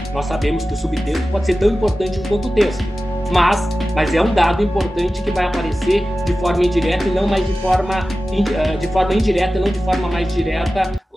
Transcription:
Already playing: sub bass F#1, analog synth pad A3 F#4 C#5 F#5
0.05 closed hi-hat
0.33 shaker
0.42 kick, snare, closed hi-hat
0.60 sub bass A1, closed hi-hat, shaker
0.69 kick
0.78 closed hi-hat
0.97 snare, closed hi-hat
1.06 shaker
1.08 shaker
1.11 shaker
1.13 sub bass C#2, snare, closed hi-hat, shaker
1.22 shaker
1.51 sub bass F#1, closed hi-hat
1.61 kick
1.88 sub bass F#1, kick, closed hi-hat
2.06 closed hi-hat
2.16 kick
2.24 analog synth pad A5, snare, closed hi-hat
2.43 sub bass F#1, closed hi-hat
2.61 snare, closed hi-hat
2.80 kick, snare
2.98 closed hi-hat
3.26 snare, shaker
3.30 snare
3.34 kick, snare, closed hi-hat
3.39 snare
3.53 sub bass A1, closed hi-hat, shaker
3.71 closed hi-hat
3.80 snare
3.89 closed hi-hat
4.07 sub bass A1, snare, closed hi-hat
4.26 snare
4.44 closed hi-hat
4.54 kick
4.81 sub bass F#1, kick, snare, closed hi-hat
4.99 closed hi-hat
5.08 kick
5.17 closed hi-hat
5.27 snare
5.36 sub bass F#1, closed hi-hat
5.54 snare, closed hi-hat
5.72 kick
5.82 snare
5.90 closed hi-hat
6.18 shaker
6.27 kick, snare, closed hi-hat
6.45 sub bass A1, closed hi-hat, shaker
6.55 kick, shaker
6.64 closed hi-hat
6.82 snare, closed hi-hat
6.92 shaker
7.00 sub bass F#1, snare, closed hi-hat, reverse cymbal
7.28 snare
7.37 closed hi-hat
7.46 kick
7.55 closed hi-hat
7.73 sub bass F#1, kick, closed hi-hat
7.92 closed hi-hat
8.01 kick
8.09 analog synth pad F#5, snare, closed hi-hat
8.28 sub bass F#1, closed hi-hat
8.47 snare, closed hi-hat
8.65 kick, snare
8.83 closed hi-hat
9.11 snare, shaker
9.20 kick, closed hi-hat
9.38 sub bass A1, closed hi-hat, shaker
9.66 snare
9.75 closed hi-hat
9.93 sub bass A1, snare, closed hi-hat
10.11 snare
10.29 closed hi-hat
10.39 kick
10.66 sub bass F#1, kick, snare, closed hi-hat
10.84 closed hi-hat
10.94 kick

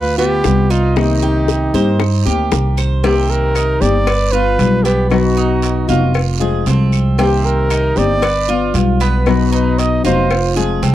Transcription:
Already playing: upright bass D2, cuban tres F4, trumpet B4
0.18 cuban tres B3, nylon-string guitar B3 F4, trumpet G4
0.44 upright bass C2, nylon-string guitar G3 B3 F4, high bongo, low bongo, short guiro
0.70 cuban tres D#4, trumpet F4, short guiro
0.96 nylon-string guitar C3 D#3 A#3 C4 G4, trumpet D#4, high bongo, long guiro, claves
1.23 cuban tres G4, high bongo
1.48 high bongo, short guiro
1.74 upright bass G2, nylon-string guitar D#3 A#3 C4 G4, cuban tres C5, high bongo, short guiro
2.00 muted nylon-string guitar stroke, high bongo, long guiro, claves
2.25 upright bass D2, nylon-string guitar D#3 A#3 C4 G4, cuban tres G4
2.51 upright bass C2, nylon-string guitar D#3 A#3 C4 G4, high bongo, low bongo, short guiro
2.77 cuban tres C5, high bongo, short guiro, claves
3.04 nylon-string guitar C3 D#3 A#3 C4 G4, cuban tres C4, trumpet G4, cowbell, long guiro
3.30 trumpet A#4
3.55 cuban tres D#4, cowbell, short guiro, claves
3.81 upright bass G1, nylon-string guitar D#3 A#3 C4 G4, trumpet D5, short guiro
4.07 cuban tres B4, muted nylon-string guitar stroke, cowbell, long guiro, claves
4.32 nylon-string guitar B3 F4, cuban tres F4, trumpet B4
4.59 upright bass B1, nylon-string guitar G3 B3 F4, cowbell, short guiro
4.84 cuban tres B3, trumpet G4, cowbell, short guiro
5.10 nylon-string guitar B2 F#3 B3 D#4 F#4, trumpet F#4, cowbell, long guiro, claves
5.37 cuban tres D#4
5.62 cowbell, short guiro
5.88 upright bass F1, nylon-string guitar F#3 B3 D#4 F#4, cuban tres F4, short guiro
6.14 muted nylon-string guitar stroke, cowbell, long guiro, claves
6.40 nylon-string guitar F3 G#3 C4 F4, cuban tres G#4
6.66 upright bass C2, nylon-string guitar F3 G#3 C4 F4, cuban tres C4, cowbell, short guiro
6.92 short guiro, claves
7.18 nylon-string guitar C3 D#3 A#3 C4 G4, cuban tres C4, trumpet G4, cowbell, long guiro
7.45 trumpet A#4
7.70 cuban tres D#4, cowbell, short guiro, claves
7.96 upright bass G1, nylon-string guitar D#3 A#3 C4 G4, trumpet D5, short guiro
8.22 cuban tres B4, muted nylon-string guitar stroke, cowbell, long guiro, claves
8.48 nylon-string guitar B3 F4, cuban tres F4
8.74 upright bass B1, nylon-string guitar G3 B3 F4, cowbell, short guiro
9.00 cuban tres B3, trumpet B4, cowbell, short guiro
9.26 nylon-string guitar B2 F#3 B3 D#4 F#4, trumpet B4, cowbell, long guiro, claves
9.52 cuban tres D#4, trumpet B4
9.78 trumpet D#5, cowbell, short guiro
10.04 upright bass F1, nylon-string guitar F#3 B3 D#4 F#4, cuban tres F4, trumpet C5, short guiro
10.31 muted nylon-string guitar stroke, cowbell, long guiro, claves
10.56 nylon-string guitar F3 G#3 C4 F4, cuban tres G#4
10.82 upright bass C2, nylon-string guitar F3 G#3 C4 F4, cuban tres C4, cowbell, short guiro

